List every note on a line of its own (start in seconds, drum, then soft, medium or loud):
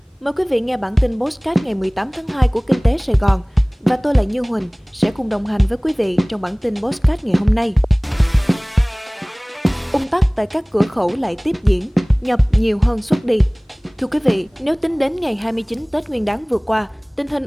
0.97 kick loud
0.97 closed hi-hat medium
1.12 closed hi-hat soft
1.26 closed hi-hat medium
1.41 closed hi-hat medium
1.56 snare loud
1.70 closed hi-hat soft
1.84 closed hi-hat medium
1.99 closed hi-hat soft
2.13 closed hi-hat medium
2.27 snare soft
2.27 closed hi-hat soft
2.42 kick medium
2.42 closed hi-hat medium
2.56 closed hi-hat medium
2.71 snare loud
2.85 kick medium
3.00 closed hi-hat medium
3.14 kick medium
3.14 closed hi-hat soft
3.28 kick loud
3.28 closed hi-hat medium
3.57 kick loud
3.57 closed hi-hat medium
3.72 closed hi-hat medium
3.86 snare loud
4.14 kick loud
4.14 snare soft
4.14 closed hi-hat medium
4.30 closed hi-hat medium
4.44 closed hi-hat medium
4.59 snare soft
4.73 closed hi-hat medium
4.87 closed hi-hat medium
5.03 snare loud
5.16 closed hi-hat soft
5.31 closed hi-hat medium
5.46 closed hi-hat soft
5.60 kick loud
5.60 closed hi-hat medium
5.89 closed hi-hat medium
6.04 closed hi-hat soft
6.18 snare loud
6.32 closed hi-hat soft
6.46 closed hi-hat medium
6.62 closed hi-hat soft
6.76 closed hi-hat loud
6.91 snare soft
7.04 kick medium
7.04 closed hi-hat medium
7.18 closed hi-hat medium
7.34 snare loud
7.48 kick medium
7.62 closed hi-hat medium
7.77 kick medium
7.77 closed hi-hat soft
7.91 kick loud
7.91 closed hi-hat medium
8.05 closed hi-hat soft
8.20 kick loud
8.20 closed hi-hat medium
8.34 kick medium
8.34 closed hi-hat medium
8.49 snare loud
8.63 closed hi-hat soft
8.77 kick loud
8.77 closed hi-hat medium
8.92 closed hi-hat medium
9.06 closed hi-hat medium
9.22 snare soft
9.35 closed hi-hat medium
9.49 closed hi-hat medium
9.65 snare loud
9.93 open hi-hat medium
10.08 closed hi-hat soft
10.22 kick loud
10.22 closed hi-hat loud
10.36 closed hi-hat soft
10.50 closed hi-hat medium
10.66 closed hi-hat medium
10.80 snare loud
11.09 snare soft
11.09 closed hi-hat medium
11.24 closed hi-hat medium
11.38 closed hi-hat medium
11.53 snare soft
11.67 kick medium
11.67 closed hi-hat medium
11.81 closed hi-hat medium
11.97 snare loud
12.10 kick medium
12.10 closed hi-hat soft
12.25 closed hi-hat medium
12.39 kick medium
12.39 closed hi-hat soft
12.53 kick loud
12.53 closed hi-hat medium
12.82 kick medium
12.82 closed hi-hat medium
12.98 closed hi-hat medium
13.12 snare loud
13.40 kick loud
13.40 closed hi-hat medium
13.55 closed hi-hat medium
13.69 closed hi-hat medium
13.84 snare soft
13.84 closed hi-hat soft
13.98 closed hi-hat medium
14.12 closed hi-hat medium
14.28 snare loud
14.56 closed hi-hat medium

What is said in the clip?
mời quý vị nghe bản tin podcast ngày 18 tháng 2 của Kinh tế Sài Gòn và tôi là Như Huỳnh sẽ cùng đồng hành với quý vị trong bản tin podcast ngày hôm nay. Ung tắc tại các cửa khẩu lại tiếp diễn, nhập nhiều hơn xuất đi. Thưa quý vị, nếu tính đến ngày 29 Tết Nguyên đán vừa qua, tình hình